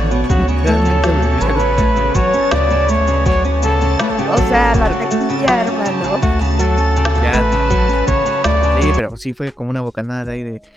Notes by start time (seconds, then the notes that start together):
Already playing: A1 C#5
0.11 B2, cabasa
0.29 D2 C#3 F#4 A5, kick, cabasa
0.48 C#3, cabasa
0.66 A3 A4, cabasa
0.85 C#3, cabasa
1.03 F#3, snare, cabasa
1.22 C#4, cabasa
1.40 A1 C#3 B4, cabasa
1.48 C#5
1.55 B4
1.59 C#3, cabasa
1.78 A3, kick, cabasa
1.96 C#3, cabasa
2.15 A1 F#3 C#5, kick, cabasa
2.33 C#4, cabasa
2.51 D2 C#3 D5, snare, cabasa
2.70 C#3, cabasa
2.89 A3 C#5, cabasa
3.07 C#3, cabasa
3.26 F#3 C#5, kick, cabasa
3.44 C#4, cabasa
3.63 C#3 A4, cabasa
3.81 C#3, cabasa
3.99 A3 B4, snare, cabasa
4.10 A4
4.18 C#3 G4, cabasa
4.29 A4
4.37 A1 F#3 A4, kick, cabasa
4.46 cabasa
4.55 C#4
4.74 D1 C#3 F#4, kick, cabasa
4.92 C#3, cabasa
5.02 cabasa
5.11 A3, cabasa
5.20 cabasa
5.29 C#3, cabasa
5.48 F#3, snare, cabasa
5.67 C#4, cabasa
5.85 C#3, cabasa
6.04 C#3, cabasa
6.22 D2 A3 F#4, kick, cabasa
6.41 C#3, cabasa
6.44 cabasa
6.47 cabasa
6.50 cabasa
6.53 cabasa
6.56 F#3 A4, cabasa
6.59 cabasa
6.78 C#4, cabasa
6.96 C#3, cabasa
7.05 snare
7.15 C#3, cabasa
7.33 A1 A3 B4, cabasa
7.52 C#3, cabasa
7.70 F#3, kick, cabasa
7.88 C#4, cabasa
8.07 A1 C#3 C#5, kick, cabasa
8.25 C#3, cabasa
8.44 D2 A3 D5, snare, cabasa
8.63 C#3, cabasa
8.81 F#3 C#5, cabasa
8.94 cabasa